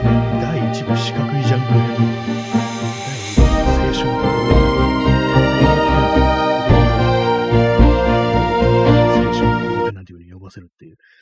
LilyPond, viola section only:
\new Staff \with { instrumentName = "Viola section" } { \time 12/8 \key bes \mixolydian \tempo 4. = 73 bes8 f'8 d'8 bes8 f'8 d'8 bes8 f'8 d'8 bes8 f'8 r8 | \key c \minor ees''8 c''8 bes'8 a'8 g'8 bes'8 c''8 d''8 ees''2 | d''8 c''8 bes'8 d''8 c''8 d''8 bes'8 c''8 d''8 bes'4. | }